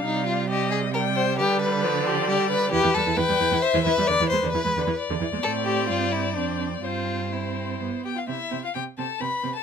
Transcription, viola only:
\new Staff \with { instrumentName = "Viola" } { \clef bass \time 3/4 \key g \phrygian \tempo 4 = 133 g2 g4 | g4 f8 f8 g4 | \key e \phrygian e16 e16 g16 e16 e16 g16 e16 e16 r16 e16 e16 g16 | d16 e16 gis16 d16 e16 gis16 d16 e16 r16 d16 e16 gis16 |
c'2 c'4 | c'4 c'4 b8 r8 | c'8 c'8 c'8 c'8 c'8 c'8 | }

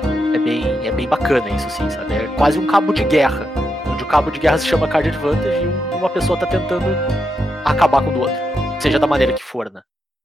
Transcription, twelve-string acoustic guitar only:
\new Staff \with { instrumentName = "Twelve-string acoustic guitar" } { \time 4/4 \key aes \major \tempo 4 = 102 ees'4 c'4 f'8 f'8 ees'8 c'8 | ees'4 c'4 f'8 f'8 ees'8 c'8 | ees'4 c'4 f'8 f'8 ees'8 c'8 | ees'4 c'4 f'8 f'8 ees'8 c'8 | }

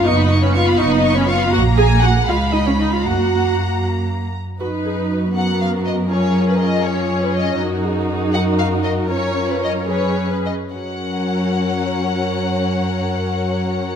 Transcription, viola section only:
\new Staff \with { instrumentName = "Viola section" } { \time 6/8 \key fis \major \tempo 4. = 79 << { dis'8. cis'16 eis'8 dis'8. cis'16 eis'8 | fis'8 gis'8 fis'8 eis'8 dis'16 cis'16 dis'16 eis'16 | fis'4. r4. | fis'8 gis'8 fis'2 |
eis'2. | fis'8 gis'8 gis'8 fis'4. | eis'4. gis'4 r8 | fis'2.~ |
fis'2. | } \\ { r2. | r2. | r2. | dis'4. b4. |
cis'4. cis'4. | dis'2. | cis'4. cis'4 r8 | cis'2.~ |
cis'2. | } >> }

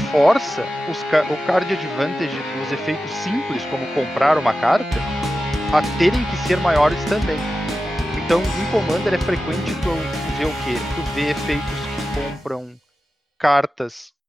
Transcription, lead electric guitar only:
\new Staff \with { instrumentName = "Lead electric guitar" } { \time 4/4 \key des \lydian \tempo 4 = 196 <des' des''>4 <f' f''>8 <g' g''>8 <aes' aes''>2 | <f' f''>4. <f' f''>8 <ees' ees''>8 <des' des''>8 <des' des''>8 <c' c''>8~ | <c' c''>4 <ees' ees''>8 <g' g''>8 <aes' aes''>4. <f' f''>8~ | <f' f''>4 <f' f''>8 <g' g''>8 <aes' aes''>8 <aes' aes''>8 <aes' aes''>8 <f' f''>8~ |
<f' f''>8 <aes' aes''>8 <bes' bes''>8 <bes' bes''>8 <aes' aes''>4 <bes' bes''>4 | <aes' aes''>8 <aes' aes''>8 <aes' aes''>4 <f' f''>4 r8 <c' c''>8~ | <c' c''>4 <ees' ees''>8 <f' f''>8 \tuplet 3/2 { <g' g''>4 <f' f''>8 } <ees' ees''>8 <aes' aes''>8~ | <aes' aes''>2.~ <aes' aes''>8 <des' des''>8~ |
<des' des''>4 <f' f''>4 <aes' aes''>4 <bes' bes''>8 <aes' aes''>8~ | <aes' aes''>2. r4 | r1 | }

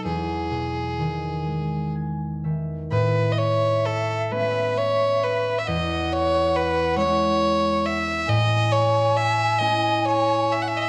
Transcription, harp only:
<<
  \new Staff \with { instrumentName = "Harp" } { \time 6/8 \key a \lydian \tempo 4. = 44 r2 gis''8 e''8 | r2. | r2. | r2. | }
  \new Staff \with { instrumentName = "Harp" } { \clef bass \time 6/8 \key a \lydian e,8 b,8 dis8 gis4 dis8 | a,4. <a b cis'>4. | e,4. <gis cis' e'>4. | a,4. <a cis' e'>4. | }
>>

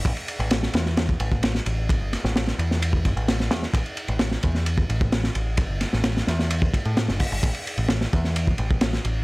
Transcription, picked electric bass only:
\new Staff \with { instrumentName = "Picked electric bass" } { \clef bass \time 4/4 \key c \major \tempo 4 = 130 a,,16 r8 a,,8 r16 e,8. r16 a,,8. r16 a,,8~ | a,,16 g,,16 r16 a,,8 r16 e,4 g,,16 a,,8. e,16 r16 | a,,16 r8 a,,8 r16 e,8. r16 a,,8. r16 a,,8~ | a,,16 g,,16 r16 a,,8 r16 e,8. r8 a,8 g,,16 r16 g,,16 |
a,,16 r8 a,,8 r16 e,8. r16 a,,8. r16 a,,8 | }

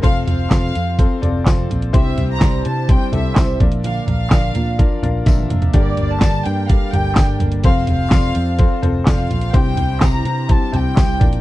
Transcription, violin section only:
\new Staff \with { instrumentName = "Violin section" } { \time 4/4 \key c \mixolydian \tempo 4 = 126 f''8 f''2 r4. | e''8. bes''8. a''8 g''8 e''4 r8 | f''8 f''2 r4. | d''8. a''8. g''8 f''8 g''4 r8 |
f''8 f''2 r8 f''4 | g''4 bes''4 a''8 g''4. | }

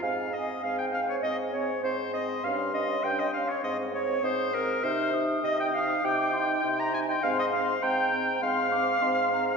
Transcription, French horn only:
\new Staff \with { instrumentName = "French horn" } { \time 4/4 \key aes \major \tempo 4 = 100 c'8 c'8 c'8 c'8 c'8 c'8 c'8 c'8 | des'8 des'8 des'8 des'8 c'8 c'8 c'8 c'8 | \key c \minor ees'8 ees'8 ees'8 ees'8 ees'8 ees'8 ees'8 ees'8 | c'8 c'8 c'8 c'8 c'8 c'8 c'8 c'8 | }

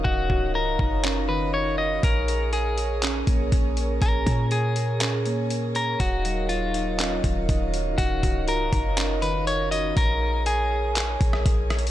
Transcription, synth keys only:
\new Staff \with { instrumentName = "Synth keys" } { \time 4/4 \key ees \minor \tempo 4 = 121 <ees des' ees' ges' ees''>8 ges'8 f'8 ees'8 des'8 ees8 ees''8 ges'8 | aes''8 des''8 bes'8 aes'8 des'8 bes8 aes''8 des''8 | aes''8 des''8 bes'8 aes'8 des'8 bes8 aes''8 des''8 | ees''8 ges8 f'8 ees'8 des'8 ees8 ees''8 ges'8 |
ees''8 ges'8 f'8 ees'8 des'8 ees8 ees''8 ges'8 | r1 | }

